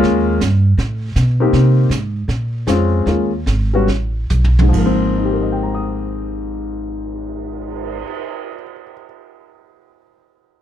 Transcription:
Already playing: grand piano G#3 A#3 C#4 F4
0.03 upright bass D#2, brush sweep, snare
0.40 upright bass G2, snare, hi-hat pedal
0.78 upright bass A2, brush sweep, snare
1.16 upright bass B2, snare, hi-hat pedal
1.40 grand piano A#3 C4 D#4 G4
1.53 upright bass C3, brush sweep, snare
1.89 upright bass G#2, snare, hi-hat pedal
2.28 upright bass A#2, brush sweep, snare
2.67 upright bass F2, grand piano G#3 C4 C#4 F4, snare, hi-hat pedal
3.06 upright bass D#2, grand piano G#3 A#3 C#4 F4, brush sweep, snare
3.46 upright bass G#1, snare, hi-hat pedal
3.74 grand piano G3 B3 C#4 F#4
3.87 upright bass A1, brush sweep, snare
4.30 upright bass B1, hi-hat pedal, mid tom
4.44 floor tom
4.59 grand piano G#2, mid tom
4.69 grand piano F3
4.73 upright bass G#1, kick, crash
4.77 grand piano A#3
4.86 grand piano C4
5.02 cymbal swell
5.17 grand piano D#4
5.25 grand piano G4
5.33 grand piano A#4
5.42 grand piano D#5
5.52 grand piano G5
5.63 grand piano A#5
5.75 grand piano D#6

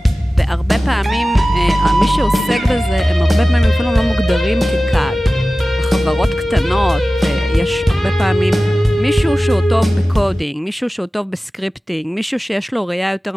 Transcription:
0.05 analog synth bass C2, kick, closed hi-hat
0.37 analog synth bass C2, kick, closed hi-hat
0.70 snare, closed hi-hat, tambourine
1.03 electric slide guitar A#5, closed hi-hat
1.35 analog synth bass G1, electric slide guitar B5, kick, snare
1.69 electric slide guitar B5, snare
1.86 snare
2.01 snare
2.34 snare
2.50 snare
2.65 analog synth bass C2, lead electric guitar F5, kick, closed hi-hat
2.98 analog synth bass D#2, lead electric guitar D#5, closed hi-hat
3.30 snare, closed hi-hat, tambourine
3.63 lead electric guitar C5, kick, closed hi-hat
3.95 analog synth bass C2, lead electric guitar D#5, kick, closed hi-hat
4.28 lead electric guitar C5, closed hi-hat
4.61 snare, closed hi-hat, tambourine
4.93 kick, closed hi-hat
5.00 lead electric guitar A#4
5.25 analog synth bass C3, lead electric guitar C5, kick, closed hi-hat
5.58 analog synth bass C2, lead electric guitar A#4, closed hi-hat
5.91 snare, closed hi-hat, tambourine
6.24 kick, closed hi-hat
6.56 analog synth bass C2, lead electric guitar C5, kick, closed hi-hat
6.89 closed hi-hat
7.05 lead electric guitar A#4
7.22 lead electric guitar A#4, snare, closed hi-hat, tambourine
7.55 kick, closed hi-hat
7.87 analog synth bass F2, lead electric guitar G#4, kick, closed hi-hat
8.19 analog synth bass G#2, closed hi-hat
8.52 snare, closed hi-hat, tambourine
8.85 kick, closed hi-hat
9.17 analog synth bass F2, kick, closed hi-hat
9.50 closed hi-hat
9.82 snare, closed hi-hat, tambourine
10.15 kick, closed hi-hat

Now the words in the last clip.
והרבה פעמים, אה, מי שעוסק בזה, הם הרבה פעמים אפילו לא מוגדרים כ CAD. בחברות קטנות, אה, יש הרבה פעמים מישהו שהוא טוב ב coding, מישהו שהוא טוב ב scripting, מישהו שיש לו ראייה יותר